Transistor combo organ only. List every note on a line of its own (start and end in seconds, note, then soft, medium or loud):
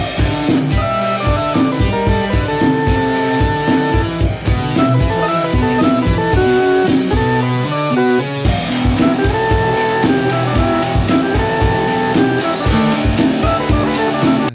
0.78 0.81 D#5 medium
0.82 1.16 E5 loud
1.20 1.36 D5 medium
1.37 1.53 E5 medium
1.54 1.71 D5 medium
1.72 1.89 B4 medium
1.93 2.08 A#4 medium
2.09 2.25 A4 medium
2.30 2.44 B4 medium
2.48 4.01 A4 medium
4.79 4.93 E5 loud
4.94 5.10 B4 loud
5.10 5.27 A4 medium
5.22 5.26 D#5 medium
5.28 5.45 E5 loud
5.44 5.62 B4 loud
5.62 5.80 A4 medium
5.79 5.81 D#5 medium
5.83 5.99 E5 loud
6.02 6.17 B4 loud
6.18 6.34 A4 medium
6.36 6.86 F#4 loud
7.11 7.14 G#4 medium
7.17 7.40 A4 loud
7.43 7.67 B4 medium
7.72 7.94 D5 medium
7.97 8.19 F#4 loud
7.97 8.21 B4 loud
9.02 9.12 E4 loud
9.18 9.27 G4 medium
9.34 10.05 A4 loud
10.09 10.32 G4 medium
10.32 10.43 E4 medium
10.47 10.57 D4 medium
10.59 10.83 E4 medium
11.10 11.21 E4 loud
11.23 11.34 G4 medium
11.34 11.37 G#4 medium
11.39 12.13 A4 medium
12.19 12.41 G4 loud
12.44 12.54 E4 medium
12.60 12.69 D4 medium
12.73 12.93 A3 medium
12.73 12.95 D4 loud
13.43 13.46 D#5 medium
13.43 13.57 E5 loud
13.60 13.70 B4 medium
13.73 13.83 D5 medium
13.87 13.97 B4 medium
13.99 14.09 A4 loud
14.14 14.23 D4 medium
14.27 14.36 E4 medium
14.40 14.49 D4 medium